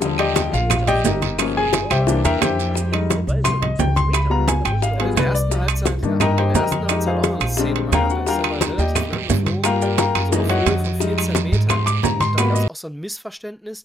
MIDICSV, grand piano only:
0, 0, Header, 1, 2, 480
1, 0, Start_track
1, 0, Tempo, 343446
1, 24, Time_signature, 4, 2, 24, 8
1, 17722, End_track
2, 0, Start_track
2, 0, Title_t, "Grand piano"
2, 0, Program_c, 0, 0
2, 4, Note_on_c, 0, 53, 55
2, 10, Note_on_c, 0, 55, 50
2, 24, Note_on_c, 0, 50, 63
2, 262, Note_on_c, 0, 79, 95
2, 268, Note_on_c, 0, 74, 77
2, 270, Note_on_c, 0, 67, 76
2, 272, Note_on_c, 0, 75, 79
2, 698, Note_off_c, 0, 53, 0
2, 701, Note_off_c, 0, 55, 0
2, 708, Note_off_c, 0, 50, 0
2, 710, Note_off_c, 0, 79, 0
2, 713, Note_off_c, 0, 74, 0
2, 714, Note_off_c, 0, 67, 0
2, 715, Note_off_c, 0, 75, 0
2, 747, Note_on_c, 0, 77, 88
2, 759, Note_on_c, 0, 65, 72
2, 1193, Note_off_c, 0, 77, 0
2, 1199, Note_off_c, 0, 65, 0
2, 1230, Note_on_c, 0, 79, 110
2, 1231, Note_on_c, 0, 67, 88
2, 1231, Note_on_c, 0, 74, 85
2, 1232, Note_on_c, 0, 75, 88
2, 1455, Note_off_c, 0, 75, 0
2, 1461, Note_off_c, 0, 67, 0
2, 1461, Note_off_c, 0, 74, 0
2, 1461, Note_off_c, 0, 79, 0
2, 1476, Note_on_c, 0, 75, 65
2, 1477, Note_on_c, 0, 70, 53
2, 1480, Note_on_c, 0, 63, 53
2, 1482, Note_on_c, 0, 67, 55
2, 1939, Note_on_c, 0, 53, 52
2, 1948, Note_on_c, 0, 58, 53
2, 1955, Note_on_c, 0, 61, 63
2, 2141, Note_off_c, 0, 70, 0
2, 2141, Note_off_c, 0, 75, 0
2, 2143, Note_off_c, 0, 63, 0
2, 2144, Note_off_c, 0, 67, 0
2, 2197, Note_on_c, 0, 80, 109
2, 2198, Note_on_c, 0, 68, 86
2, 2261, Note_off_c, 0, 53, 0
2, 2266, Note_off_c, 0, 58, 0
2, 2270, Note_off_c, 0, 61, 0
2, 2638, Note_off_c, 0, 80, 0
2, 2639, Note_off_c, 0, 68, 0
2, 2666, Note_on_c, 0, 79, 88
2, 2674, Note_on_c, 0, 67, 73
2, 2674, Note_on_c, 0, 76, 72
2, 2678, Note_on_c, 0, 72, 66
2, 2892, Note_on_c, 0, 52, 62
2, 2899, Note_on_c, 0, 58, 56
2, 2910, Note_on_c, 0, 62, 68
2, 3113, Note_off_c, 0, 79, 0
2, 3117, Note_off_c, 0, 67, 0
2, 3117, Note_off_c, 0, 76, 0
2, 3119, Note_off_c, 0, 72, 0
2, 3143, Note_on_c, 0, 70, 94
2, 3143, Note_on_c, 0, 79, 89
2, 3143, Note_on_c, 0, 82, 107
2, 3146, Note_on_c, 0, 76, 87
2, 3355, Note_off_c, 0, 79, 0
2, 3366, Note_off_c, 0, 76, 0
2, 3376, Note_on_c, 0, 79, 91
2, 3377, Note_off_c, 0, 70, 0
2, 3378, Note_off_c, 0, 82, 0
2, 3385, Note_on_c, 0, 67, 78
2, 3385, Note_on_c, 0, 72, 70
2, 3387, Note_on_c, 0, 76, 72
2, 3811, Note_off_c, 0, 52, 0
2, 3815, Note_off_c, 0, 58, 0
2, 3821, Note_off_c, 0, 62, 0
2, 3833, Note_off_c, 0, 76, 0
2, 4051, Note_off_c, 0, 79, 0
2, 4056, Note_off_c, 0, 67, 0
2, 4056, Note_off_c, 0, 72, 0
2, 4084, Note_on_c, 0, 55, 54
2, 4086, Note_on_c, 0, 56, 48
2, 4097, Note_on_c, 0, 63, 61
2, 4415, Note_off_c, 0, 55, 0
2, 4416, Note_off_c, 0, 56, 0
2, 4422, Note_off_c, 0, 63, 0
2, 4812, Note_on_c, 0, 84, 97
2, 5053, Note_off_c, 0, 84, 0
2, 5060, Note_on_c, 0, 75, 65
2, 5297, Note_off_c, 0, 75, 0
2, 5310, Note_on_c, 0, 79, 87
2, 5539, Note_on_c, 0, 84, 99
2, 5543, Note_off_c, 0, 79, 0
2, 5777, Note_off_c, 0, 84, 0
2, 5794, Note_on_c, 0, 83, 84
2, 6010, Note_on_c, 0, 55, 54
2, 6018, Note_on_c, 0, 59, 50
2, 6025, Note_off_c, 0, 83, 0
2, 6025, Note_on_c, 0, 82, 96
2, 6026, Note_on_c, 0, 65, 61
2, 6261, Note_off_c, 0, 82, 0
2, 6265, Note_on_c, 0, 80, 76
2, 6339, Note_off_c, 0, 55, 0
2, 6343, Note_off_c, 0, 59, 0
2, 6348, Note_off_c, 0, 65, 0
2, 6500, Note_off_c, 0, 80, 0
2, 6501, Note_on_c, 0, 79, 84
2, 6739, Note_off_c, 0, 79, 0
2, 6745, Note_on_c, 0, 77, 85
2, 6981, Note_off_c, 0, 77, 0
2, 6987, Note_on_c, 0, 55, 49
2, 6992, Note_on_c, 0, 59, 43
2, 6996, Note_on_c, 0, 68, 66
2, 6998, Note_on_c, 0, 65, 55
2, 7205, Note_off_c, 0, 55, 0
2, 7208, Note_off_c, 0, 59, 0
2, 7211, Note_off_c, 0, 65, 0
2, 7227, Note_off_c, 0, 68, 0
2, 7237, Note_on_c, 0, 71, 81
2, 7467, Note_off_c, 0, 71, 0
2, 7472, Note_on_c, 0, 74, 83
2, 8142, Note_off_c, 0, 74, 0
2, 8426, Note_on_c, 0, 51, 52
2, 8437, Note_on_c, 0, 58, 49
2, 8440, Note_on_c, 0, 62, 56
2, 8686, Note_on_c, 0, 70, 76
2, 8689, Note_on_c, 0, 75, 76
2, 8690, Note_on_c, 0, 79, 74
2, 8690, Note_on_c, 0, 82, 93
2, 8906, Note_off_c, 0, 79, 0
2, 8910, Note_off_c, 0, 75, 0
2, 8912, Note_off_c, 0, 70, 0
2, 8914, Note_off_c, 0, 82, 0
2, 8927, Note_on_c, 0, 79, 74
2, 8928, Note_on_c, 0, 72, 62
2, 8930, Note_on_c, 0, 67, 58
2, 8931, Note_on_c, 0, 75, 57
2, 9113, Note_off_c, 0, 51, 0
2, 9119, Note_off_c, 0, 58, 0
2, 9121, Note_off_c, 0, 62, 0
2, 9146, Note_off_c, 0, 79, 0
2, 9147, Note_off_c, 0, 75, 0
2, 9154, Note_off_c, 0, 72, 0
2, 9155, Note_off_c, 0, 67, 0
2, 9158, Note_on_c, 0, 82, 94
2, 9164, Note_on_c, 0, 70, 78
2, 9167, Note_on_c, 0, 79, 74
2, 9168, Note_on_c, 0, 75, 73
2, 9632, Note_on_c, 0, 67, 54
2, 9647, Note_on_c, 0, 56, 48
2, 9649, Note_on_c, 0, 63, 61
2, 9825, Note_off_c, 0, 82, 0
2, 9829, Note_off_c, 0, 70, 0
2, 9830, Note_off_c, 0, 79, 0
2, 9831, Note_off_c, 0, 75, 0
2, 9878, Note_on_c, 0, 77, 72
2, 9887, Note_on_c, 0, 65, 62
2, 9889, Note_on_c, 0, 68, 60
2, 9889, Note_on_c, 0, 72, 60
2, 10544, Note_off_c, 0, 67, 0
2, 10545, Note_off_c, 0, 77, 0
2, 10550, Note_off_c, 0, 65, 0
2, 10551, Note_off_c, 0, 68, 0
2, 10551, Note_off_c, 0, 72, 0
2, 10552, Note_off_c, 0, 56, 0
2, 10553, Note_off_c, 0, 63, 0
2, 10598, Note_on_c, 0, 55, 58
2, 10603, Note_on_c, 0, 56, 53
2, 10610, Note_on_c, 0, 60, 53
2, 10616, Note_on_c, 0, 62, 65
2, 11097, Note_on_c, 0, 77, 80
2, 11097, Note_on_c, 0, 79, 79
2, 11097, Note_on_c, 0, 82, 99
2, 11102, Note_on_c, 0, 70, 81
2, 11318, Note_off_c, 0, 77, 0
2, 11318, Note_off_c, 0, 79, 0
2, 11318, Note_off_c, 0, 82, 0
2, 11320, Note_off_c, 0, 70, 0
2, 11330, Note_on_c, 0, 78, 70
2, 11333, Note_on_c, 0, 66, 55
2, 11507, Note_off_c, 0, 55, 0
2, 11510, Note_off_c, 0, 56, 0
2, 11513, Note_off_c, 0, 60, 0
2, 11517, Note_off_c, 0, 62, 0
2, 11554, Note_off_c, 0, 78, 0
2, 11556, Note_off_c, 0, 66, 0
2, 11556, Note_on_c, 0, 55, 50
2, 11572, Note_on_c, 0, 62, 49
2, 11575, Note_on_c, 0, 82, 91
2, 11576, Note_on_c, 0, 65, 59
2, 11577, Note_on_c, 0, 77, 70
2, 11577, Note_on_c, 0, 79, 71
2, 11579, Note_on_c, 0, 70, 77
2, 12234, Note_off_c, 0, 82, 0
2, 12235, Note_off_c, 0, 77, 0
2, 12235, Note_off_c, 0, 79, 0
2, 12236, Note_off_c, 0, 70, 0
2, 12238, Note_off_c, 0, 55, 0
2, 12246, Note_off_c, 0, 62, 0
2, 12248, Note_off_c, 0, 65, 0
2, 12290, Note_on_c, 0, 79, 68
2, 12293, Note_on_c, 0, 75, 57
2, 12294, Note_on_c, 0, 67, 53
2, 12294, Note_on_c, 0, 74, 54
2, 12950, Note_off_c, 0, 79, 0
2, 12952, Note_off_c, 0, 75, 0
2, 12953, Note_off_c, 0, 67, 0
2, 12953, Note_off_c, 0, 74, 0
2, 13471, Note_on_c, 0, 55, 55
2, 13481, Note_on_c, 0, 58, 51
2, 13488, Note_on_c, 0, 82, 99
2, 13491, Note_on_c, 0, 70, 79
2, 13492, Note_on_c, 0, 65, 60
2, 13493, Note_on_c, 0, 79, 70
2, 13496, Note_on_c, 0, 77, 77
2, 13702, Note_off_c, 0, 79, 0
2, 13711, Note_off_c, 0, 70, 0
2, 13712, Note_off_c, 0, 82, 0
2, 13716, Note_off_c, 0, 77, 0
2, 13723, Note_on_c, 0, 79, 81
2, 13724, Note_on_c, 0, 67, 66
2, 13730, Note_on_c, 0, 74, 61
2, 13732, Note_on_c, 0, 70, 66
2, 13939, Note_off_c, 0, 79, 0
2, 13941, Note_off_c, 0, 70, 0
2, 13950, Note_off_c, 0, 67, 0
2, 13953, Note_off_c, 0, 74, 0
2, 13960, Note_on_c, 0, 79, 72
2, 13960, Note_on_c, 0, 82, 89
2, 13962, Note_on_c, 0, 70, 75
2, 13963, Note_on_c, 0, 77, 69
2, 14381, Note_off_c, 0, 55, 0
2, 14387, Note_off_c, 0, 58, 0
2, 14392, Note_off_c, 0, 65, 0
2, 14401, Note_off_c, 0, 79, 0
2, 14403, Note_off_c, 0, 77, 0
2, 14423, Note_on_c, 0, 52, 60
2, 14429, Note_on_c, 0, 56, 56
2, 14433, Note_on_c, 0, 58, 52
2, 14440, Note_on_c, 0, 63, 62
2, 14624, Note_off_c, 0, 82, 0
2, 14625, Note_off_c, 0, 70, 0
2, 14667, Note_on_c, 0, 78, 88
2, 14672, Note_on_c, 0, 73, 73
2, 14674, Note_on_c, 0, 66, 74
2, 14677, Note_on_c, 0, 75, 70
2, 14745, Note_off_c, 0, 52, 0
2, 14748, Note_off_c, 0, 56, 0
2, 14750, Note_off_c, 0, 58, 0
2, 14753, Note_off_c, 0, 63, 0
2, 15336, Note_off_c, 0, 78, 0
2, 15339, Note_off_c, 0, 73, 0
2, 15340, Note_off_c, 0, 66, 0
2, 15342, Note_off_c, 0, 75, 0
2, 15375, Note_on_c, 0, 55, 55
2, 15386, Note_on_c, 0, 56, 51
2, 15393, Note_on_c, 0, 63, 57
2, 16353, Note_on_c, 0, 84, 91
2, 16577, Note_on_c, 0, 86, 110
2, 16581, Note_off_c, 0, 84, 0
2, 16813, Note_off_c, 0, 86, 0
2, 16826, Note_on_c, 0, 82, 88
2, 17057, Note_off_c, 0, 82, 0
2, 17061, Note_on_c, 0, 84, 102
2, 17241, Note_off_c, 0, 55, 0
2, 17246, Note_off_c, 0, 56, 0
2, 17249, Note_off_c, 0, 63, 0
2, 17294, Note_off_c, 0, 84, 0
2, 17300, Note_on_c, 0, 58, 55
2, 17307, Note_on_c, 0, 59, 50
2, 17310, Note_on_c, 0, 83, 87
2, 17318, Note_on_c, 0, 66, 64
2, 17470, Note_on_c, 0, 74, 52
2, 17507, Note_off_c, 0, 74, 0
2, 17536, Note_on_c, 0, 75, 69
2, 17539, Note_off_c, 0, 83, 0
2, 17722, Note_off_c, 0, 58, 0
2, 17722, Note_off_c, 0, 59, 0
2, 17722, Note_off_c, 0, 66, 0
2, 17722, Note_off_c, 0, 75, 0
2, 17722, End_track
0, 0, End_of_file